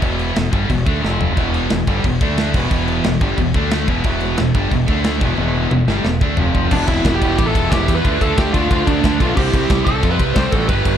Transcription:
0.01 E1 E2 B2 E3, kick, crash
0.19 crash
0.35 E1 E2 B2, snare, crash
0.52 G1 G2 D3 G3, kick, crash
0.69 E1 E2 B2, kick, crash
0.86 D2 D3 A3 D4, kick, crash
1.03 F1 F2 C3 F3, snare
1.21 floor tom
1.36 E1 E2 B2 E3, kick, crash
1.54 crash
1.70 E1 E2 B2, snare, crash
1.87 G1 G2 D3 G3, kick, crash
2.04 E1 E2 B2, kick, crash
2.21 D2 D3 A3 D4, kick, crash
2.37 snare, crash
2.54 E1 E2 B2 E3, kick, crash
2.71 E1 E2 B2 E3, kick, crash
2.88 crash
3.04 E1 E2 B2, snare, crash
3.21 G1 G2 D3 G3, kick, crash
3.38 E1 E2 B2, kick, crash
3.54 D2 D3 A3 D4, kick, crash
3.71 snare, crash
3.88 E1 E2 B2 E3, kick, crash
4.04 E1 E2 B2 E3, kick, crash
4.20 crash
4.37 E1 E2 B2, snare, crash
4.54 G1 G2 D3 G3, kick, crash
4.71 E1 E2 B2, kick, crash
4.88 D2 D3 A3 D4, kick, crash
5.04 snare, crash
5.21 E1 E2 B2 E3, kick, crash
5.38 E1 E2 B2 E3, high tom
5.71 E1 E2 B2, mid tom
5.87 G1 G2 D3 G3, snare
6.04 E1 E2 B2, snare
6.21 D2 D3 A3 D4, kick
6.37 F1 F2 C3 F3, floor tom
6.55 kick
6.71 E1 E2 B2 B3 D4 G4 B4 E5 B5, kick, crash
6.75 E3
6.87 E1 C4 E4, kick, ride
7.05 E1, kick, snare, ride
7.14 E4 G4
7.21 E1 B2 E3, kick, ride
7.25 E2
7.38 A1 E4 G4, kick, ride
7.46 F4 A4
7.55 E1, kick, ride
7.71 E1 E2 B2 E4 G4, kick, snare, ride
7.75 E3
7.88 E2, kick, ride
7.96 F4 B4
8.04 D2 D3 A3 A4 D5 F5 D6, kick, ride
8.08 D4
8.21 D2 F4 A4, kick, ride
8.37 D2 D4 G4, kick, snare, ride
8.53 D2 D3 A3 D4 F4, kick, ride
8.71 D2 D4 F4, kick, ride
8.87 D2 A3 D4, kick, ride
9.03 D2 D3 A3 D4, kick, snare, ride
9.20 B1 D4 F4, kick, ride
9.35 C2 C3 G3 E4 G4 C5 E5 C6, kick, crash
9.40 C4
9.53 C2, kick, ride
9.70 C2, kick, snare, ride
9.85 C2 G3 C4 F4 A4, kick, ride
9.90 C3
10.03 F2, kick, ride
10.11 G4 B4
10.19 C2, kick, ride
10.35 C2 C3 G3 G4 C5, kick, snare, ride
10.39 C4
10.52 A1 F4 A4, kick, ride
10.68 G1 G2 D3 G3 G4 B4 D5 B5, kick, ride
10.85 G1, kick, ride

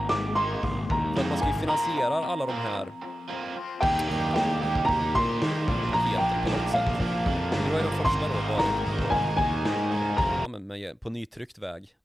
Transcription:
Already playing: A#5
0.09 G#1 G#3 A#3 D6, muted overdriven electric guitar stroke, snare, open hi-hat
0.35 D#3 G#3 A#3 D#4 C6
0.63 G#1 G#3 A#3, muted overdriven electric guitar stroke, kick, open hi-hat
0.90 D#2 G#3 A#3 A#5, muted overdriven electric guitar stroke, kick
1.16 F2 D#3 G#3 A#3 D#4, snare, open hi-hat
1.41 G#1 G#3 A#3 D#4 G#5, muted overdriven electric guitar stroke, kick
1.68 F3 A#3 C4 F4 A#5
1.95 F3 C4 A#5, muted overdriven electric guitar stroke
2.22 F3 C4, muted overdriven electric guitar stroke
2.49 F3 A#3 C4 F4
2.75 F3 C4, muted overdriven electric guitar stroke
3.02 F3 C4, muted overdriven electric guitar stroke
3.29 F3 A#3 C4
3.55 F3 C4 F4, muted overdriven electric guitar stroke
3.80 D#2 D#3 G3 A#3 D#4 G4 G5, kick, crash
4.08 D#2 D#3 G3 A#3 D#4 G4, open hi-hat
4.34 D#2 D#3 G3 A#3 D#4 G4 G5, snare, open hi-hat
4.62 D#2 D#3 G3 A#3 D#4 G4, open hi-hat
4.75 kick
4.85 D#2 D#3 A#5, kick, open hi-hat
4.89 G3 A#3 D#4 G4
5.15 A#2 D#3 G3 A#3 D#4 G4 C6, kick, open hi-hat
5.40 D#3 G3 A#3 D#4 G4, snare, open hi-hat
5.66 A#1 A#2 D3 F3 A#3 D4 A#4, kick, open hi-hat
5.82 snare
5.93 A#1 A#2 D3 F3 A#3 D4 A#4 A#5, open hi-hat
6.18 A#1 A#2 D3 F3 A#3 D4 G5, open hi-hat
6.22 A#4
6.47 A#1 A#2 D3 F3 A#3 D4 A#4, snare, open hi-hat
6.72 A#1 A#2 D3 F3 A#3 D4 A#4 F5, open hi-hat
6.86 kick, snare
7.00 A#1 A#2 D3 F3 A#3 D4 A#4, kick, open hi-hat
7.25 F2 A#2 D3 F3 A#3 D4 A#4, kick, open hi-hat
7.51 G1 A#2 D3 F3 A#3 D4 A#4, snare, open hi-hat
7.79 A#2 D3 F3 A#3 D4 A#4, open hi-hat
8.05 G#1 D#3 G#3 A#3 D#4 A#4 C6, kick, crash
8.32 G#1 D#3 G#3 A#3 D#4 A#4, open hi-hat
8.58 G#1 D#3 G#3 A#3 D#4 A#4 A#5, snare, open hi-hat
8.85 G#1 D#3 G#3 A#3 D#4 A#4, open hi-hat
8.99 kick, snare
9.10 G#1 D#3 G#3 A#3 D#4 A#4 G#5, kick, open hi-hat
9.37 D#2 D#3 G#3 A#3 D#4 A#4 G#5, kick, open hi-hat
9.64 G#2 D#3 G#3 A#3 D#4 A#4, snare, open hi-hat
9.91 D#3 G#3 A#3 D#4 A#4, open hi-hat
10.17 F1 F3 A#3 C4 F4 A#4 A#5, kick, open hi-hat

